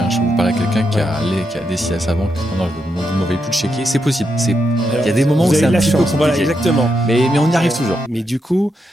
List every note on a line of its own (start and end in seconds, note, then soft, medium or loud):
0.00 0.51 A#2 soft
0.00 0.55 A#2 medium
0.00 0.49 A#3 soft
0.00 0.50 D#4 soft
0.00 0.51 G4 soft
0.00 0.25 G5 medium
0.25 0.57 F5 medium
0.50 1.12 B3 soft
0.50 1.12 D4 soft
0.50 1.14 F4 soft
0.55 1.13 G#2 soft
0.55 1.16 G#2 medium
0.55 0.65 E5 medium
0.63 0.72 F5 medium
0.71 0.81 E5 medium
0.79 0.89 F5 medium
0.87 1.18 E5 medium
1.12 2.33 A3 soft
1.12 2.34 D4 soft
1.12 2.35 E4 soft
1.17 1.74 A2 soft
1.17 1.80 A2 medium
1.17 2.40 D5 medium
1.78 2.36 E2 soft
1.78 2.39 E2 soft
2.35 2.95 A3 soft
2.35 2.98 C#4 soft
2.35 2.98 E4 soft
2.39 3.00 A2 medium
2.39 2.97 A2 soft
2.96 3.58 A3 soft
2.96 4.77 D4 soft
2.96 4.77 F4 soft
3.01 3.58 D3 medium
3.01 3.58 D3 soft
3.01 3.58 D5 medium
3.62 4.21 C3 medium
3.62 4.18 C3 soft
3.62 4.23 F5 medium
4.22 4.78 A#2 soft
4.22 4.81 A#2 medium
4.22 4.51 E5 medium
4.52 4.80 D5 medium
4.77 5.95 A3 soft
4.77 5.95 E4 soft
4.81 5.37 A2 soft
4.81 5.40 A2 medium
4.81 5.40 C#5 medium
5.41 5.96 G2 soft
5.41 5.99 G2 medium
5.41 5.72 A4 medium
5.70 6.02 C#5 medium
5.96 6.56 A3 soft
5.96 6.55 D4 soft
5.96 6.57 F4 soft
6.00 6.56 F2 medium
6.00 6.59 F2 medium
6.00 6.59 D5 medium
6.55 7.15 A#3 soft
6.55 7.16 D4 soft
6.55 7.16 F4 soft
6.59 7.15 A#2 soft
6.59 7.18 A#2 medium
6.59 7.18 F5 medium
7.14 7.76 A3 soft
7.14 7.75 C4 soft
7.14 7.77 F4 soft
7.19 7.76 C3 soft
7.19 7.79 C3 medium
7.19 7.34 A5 medium
7.36 7.42 G5 medium
7.50 7.80 F5 medium
7.75 8.06 A#3 soft
7.75 8.06 C4 soft
7.75 8.06 G4 soft
7.79 8.06 C3 soft
7.79 8.06 C3 medium
7.79 8.06 E5 medium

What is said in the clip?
Hein. Je vous parle à quelqu'un qui, a, qui a décidé à sa banque non, non, vous, vous n'envoyez plus de chéquier. C'est possible. C'est il y a des moments où c'est un petit peu compliqué. Voilà, exactement. Mais, mais on y arrive toujours. Mais du coup,